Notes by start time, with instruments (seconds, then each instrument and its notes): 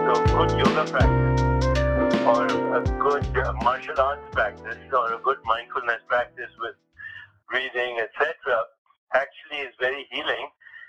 Already playing: upright piano E3 B3 D4 F#4 A4 B4, flugelhorn A4
0.15 shaker
0.26 upright bass A1, upright piano E3 B3 D4, kick, closed hi-hat, shaker
0.30 upright piano F#4 B4
0.49 shaker
0.65 snare, shaker
0.87 shaker
0.99 upright bass C2, upright piano C3 C4 D4, flugelhorn A#4, kick, closed hi-hat, shaker
1.03 upright piano E4 A#4
1.09 upright piano F4
1.37 shaker
1.61 flugelhorn C5, shaker
1.75 flugelhorn D5, closed hi-hat, shaker
1.96 upright piano C3 C4 D4
2.00 upright piano F4 A#4
2.10 snare, shaker
2.34 flugelhorn C5, shaker
2.48 upright piano C3 C4 D4, flugelhorn A#4, closed hi-hat, shaker
2.53 upright piano F4 A#4
2.86 flugelhorn G4, kick, shaker
3.10 shaker
3.21 upright bass C2, kick, closed hi-hat, shaker
3.44 shaker
3.60 flugelhorn G4, snare, shaker
3.82 shaker
3.96 upright bass D2, flugelhorn A4, closed hi-hat, shaker
4.32 upright bass E2, upright piano E3 B3 D4, kick, shaker
4.36 upright piano F#4 A4
4.57 flugelhorn B4, shaker
4.71 flugelhorn G4, closed hi-hat, shaker
4.93 upright piano E3 B3 D4, shaker
4.97 upright piano F#4 A4
5.07 flugelhorn A4, snare, shaker
5.30 shaker
5.44 upright piano E3 B3 D4, flugelhorn F#4, kick, closed hi-hat, shaker
5.48 upright piano F#4 B4
5.82 flugelhorn E4, shaker
6.07 shaker
6.17 upright bass B1, upright piano E3 B3 D4, kick, closed hi-hat, shaker
6.21 upright piano F#4 B4
6.41 shaker
6.57 snare, shaker
6.79 shaker
6.93 upright bass E2, closed hi-hat, shaker
7.16 shaker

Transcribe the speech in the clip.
So good yoga practice or a good martial arts practice or a good mindfulness practice with breathing, etc., actually is very healing